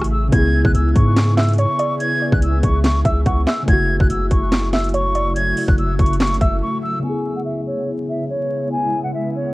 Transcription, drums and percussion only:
0.02 cross-stick loud
0.02 closed hi-hat medium
0.32 kick loud
0.32 closed hi-hat medium
0.65 kick loud
0.74 closed hi-hat medium
0.95 kick medium
0.95 closed hi-hat medium
1.16 snare loud
1.16 clap medium
1.16 closed hi-hat medium
1.37 snare loud
1.37 clap medium
1.37 closed hi-hat medium
1.43 closed hi-hat medium
1.49 closed hi-hat medium
1.53 closed hi-hat medium
1.58 closed hi-hat medium
1.79 closed hi-hat medium
2.00 closed hi-hat medium
2.32 kick loud
2.42 closed hi-hat medium
2.63 kick medium
2.63 closed hi-hat medium
2.84 snare loud
2.84 clap medium
2.84 closed hi-hat medium
3.05 kick medium
3.05 closed hi-hat medium
3.26 kick medium
3.26 closed hi-hat medium
3.47 snare loud
3.47 clap medium
3.68 kick loud
3.68 closed hi-hat medium
4.00 kick loud
4.10 closed hi-hat medium
4.31 kick medium
4.31 closed hi-hat medium
4.52 snare loud
4.52 clap medium
4.52 closed hi-hat medium
4.73 snare loud
4.73 clap medium
4.73 closed hi-hat medium
4.78 closed hi-hat medium
4.84 closed hi-hat medium
4.89 closed hi-hat medium
4.94 closed hi-hat medium
5.15 closed hi-hat medium
5.36 closed hi-hat medium
5.57 open hi-hat medium
5.68 kick loud
5.78 closed hi-hat medium
5.99 kick medium
5.99 closed hi-hat soft
6.06 closed hi-hat medium
6.13 closed hi-hat medium
6.20 snare loud
6.20 clap medium
6.20 closed hi-hat medium
6.27 closed hi-hat medium
6.34 closed hi-hat medium
6.41 kick medium
6.41 closed hi-hat medium

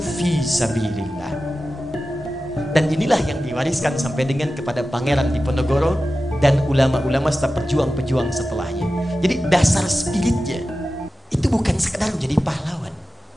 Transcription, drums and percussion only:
0.07 kendang low soft
0.23 kendang slap soft
0.38 kendang low soft
0.54 kendang slap soft
0.70 kendang high soft
1.32 kendang low soft
1.79 kendang slap soft
1.94 kendang high soft
1.94 kendang low soft
2.10 kendang slap soft
2.25 kendang high soft
2.41 kendang slap soft
2.56 kendang low soft
2.72 kendang slap soft
2.88 kendang low soft
3.04 kendang slap soft
3.19 kendang high soft
3.66 kendang slap soft
3.82 kendang high soft
3.82 kendang low soft
3.97 kendang slap soft
5.07 kendang low soft
5.22 kendang slap soft
5.38 kendang low soft
5.53 kendang slap soft
5.69 kendang high soft
6.31 kendang low soft
6.47 kendang slap soft
6.78 kendang slap soft
6.94 kendang high soft
6.94 kendang low soft
7.10 kendang slap soft
7.25 kendang high soft
7.41 kendang slap soft
7.57 kendang low soft
7.72 kendang slap soft
7.88 kendang low soft
8.03 kendang slap soft
8.19 kendang high soft
8.82 kendang high soft
8.82 kendang low soft
8.98 kendang slap soft
9.29 kendang slap soft
9.44 kendang low soft
9.60 kendang slap soft
9.76 kendang high soft
9.92 kendang slap soft
10.07 kendang low soft
10.23 kendang slap soft
10.38 kendang low soft
10.53 kendang slap soft
10.69 kendang high soft

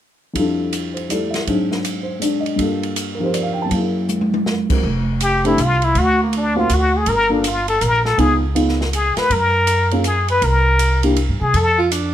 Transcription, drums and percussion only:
0.35 kick soft
0.35 ride soft
0.73 hi-hat pedal medium
0.73 ride medium
0.97 ride soft
1.10 hi-hat pedal soft
1.10 ride soft
1.34 snare soft
1.34 ride soft
1.47 kick soft
1.47 ride soft
1.72 snare soft
1.85 hi-hat pedal soft
1.85 ride medium
2.22 hi-hat pedal soft
2.22 ride soft
2.46 ride soft
2.59 kick soft
2.59 ride soft
2.83 ride soft
2.96 hi-hat pedal soft
2.96 ride medium
3.34 hi-hat pedal soft
3.34 ride medium
3.71 kick soft
3.71 ride soft
4.09 hi-hat pedal soft
4.09 high tom soft
4.21 high tom soft
4.34 high tom medium
4.46 snare soft
4.70 kick medium
4.70 crash medium
4.83 kick soft
5.21 hi-hat pedal soft
5.21 ride medium
5.45 ride soft
5.58 hi-hat pedal soft
5.58 ride medium
5.82 ride soft
5.95 kick soft
5.95 ride medium
6.33 ride soft
6.70 hi-hat pedal soft
6.70 ride medium
7.06 kick soft
7.06 ride medium
7.44 hi-hat pedal medium
7.44 ride medium
7.68 ride soft
7.81 hi-hat pedal soft
7.81 ride medium
8.05 snare soft
8.18 kick soft
8.18 ride soft
8.56 ride medium
8.69 snare soft
8.81 snare soft
8.93 hi-hat pedal soft
8.93 ride medium
9.17 snare soft
9.17 ride soft
9.30 kick soft
9.30 ride medium
9.67 hi-hat pedal medium
9.67 ride medium
9.91 ride soft
10.04 hi-hat pedal soft
10.04 ride medium
10.28 ride soft
10.42 kick soft
10.42 ride medium
10.79 hi-hat pedal medium
10.79 ride medium
11.03 ride soft
11.16 ride soft
11.54 kick soft
11.54 ride medium
11.92 hi-hat pedal medium
11.92 ride medium

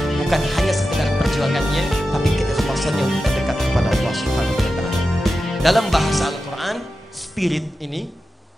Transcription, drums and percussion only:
0.26 open hi-hat medium
0.58 kick loud
0.58 closed hi-hat medium
0.93 closed hi-hat medium
1.26 kick loud
1.26 snare loud
1.26 closed hi-hat medium
1.60 open hi-hat medium
1.93 kick loud
1.93 closed hi-hat loud
2.26 closed hi-hat medium
2.59 kick loud
2.59 snare loud
2.59 closed hi-hat loud
2.92 open hi-hat medium
3.26 kick loud
3.26 closed hi-hat loud
3.60 closed hi-hat medium
3.93 kick loud
3.93 snare loud
3.93 closed hi-hat loud
4.26 open hi-hat loud
4.59 kick loud
4.59 snare medium
4.59 closed hi-hat medium
4.92 closed hi-hat medium
5.26 kick loud
5.26 snare loud
5.26 closed hi-hat loud
5.60 open hi-hat medium
5.93 kick loud
5.93 crash medium

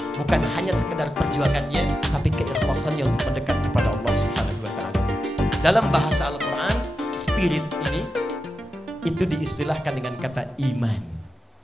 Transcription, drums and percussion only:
0.00 open hi-hat medium
0.00 shaker medium
0.14 closed hi-hat medium
0.14 shaker medium
0.29 kick loud
0.29 shaker medium
0.43 closed hi-hat medium
0.43 shaker medium
0.58 open hi-hat medium
0.58 shaker medium
0.72 closed hi-hat medium
0.72 shaker medium
1.45 kick loud
1.45 shaker medium
1.60 closed hi-hat medium
1.60 shaker soft
1.74 open hi-hat medium
1.74 shaker medium
1.89 closed hi-hat medium
1.89 shaker medium
2.03 kick loud
2.03 clap loud
2.03 tambourine loud
2.03 shaker medium
2.18 closed hi-hat medium
2.18 shaker medium
2.33 open hi-hat medium
2.33 shaker medium
2.47 closed hi-hat medium
2.47 shaker medium
2.62 kick loud
2.62 shaker medium
2.76 closed hi-hat medium
2.76 shaker medium
2.91 open hi-hat medium
2.91 shaker medium
3.05 closed hi-hat medium
3.05 shaker medium
3.20 kick loud
3.20 clap loud
3.20 tambourine medium
3.20 shaker medium
3.35 closed hi-hat medium
3.35 shaker medium
3.49 open hi-hat medium
3.49 shaker medium
3.64 closed hi-hat medium
3.64 shaker medium
3.78 kick loud
3.78 shaker medium
3.93 closed hi-hat medium
3.93 shaker medium
4.07 open hi-hat medium
4.07 shaker medium
4.22 closed hi-hat medium
4.22 shaker medium
4.36 kick loud
4.36 clap loud
4.36 shaker medium
4.51 closed hi-hat medium
4.51 shaker medium
4.66 open hi-hat medium
4.66 shaker medium
4.80 closed hi-hat medium
4.80 shaker medium
4.95 kick loud
4.95 shaker medium
5.09 closed hi-hat medium
5.09 shaker medium
5.24 open hi-hat medium
5.24 shaker medium
5.38 closed hi-hat medium
5.38 shaker medium
5.53 kick loud
5.53 clap loud
5.53 shaker medium
5.68 closed hi-hat medium
5.68 shaker medium
5.82 open hi-hat medium
5.82 shaker medium
5.97 closed hi-hat medium
5.97 shaker medium
6.11 kick loud
6.11 shaker medium
6.26 closed hi-hat medium
6.26 shaker soft
6.41 open hi-hat medium
6.41 shaker medium
6.55 closed hi-hat medium
6.55 shaker medium
6.70 kick loud
6.70 clap loud
6.70 shaker medium
6.84 closed hi-hat medium
6.84 shaker medium
6.99 open hi-hat medium
6.99 shaker medium
7.13 closed hi-hat medium
7.13 shaker medium
7.28 kick loud
7.28 shaker medium
7.43 closed hi-hat medium
7.43 shaker medium
7.57 open hi-hat medium
7.57 shaker medium
7.71 closed hi-hat medium
7.71 shaker medium
7.86 kick loud
7.86 clap loud
7.86 shaker medium
8.01 closed hi-hat medium
8.01 shaker medium
8.15 open hi-hat medium
8.15 shaker medium
8.30 closed hi-hat medium
8.30 shaker medium

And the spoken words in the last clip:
bukan hanya sekedar perjuangannya tapi keikhlasannya untuk mendekat kepada Allah Subhanahu wa taala. Dalam bahasa Al-Qur'an, spirit ini itu diistilahkan dengan kata iman.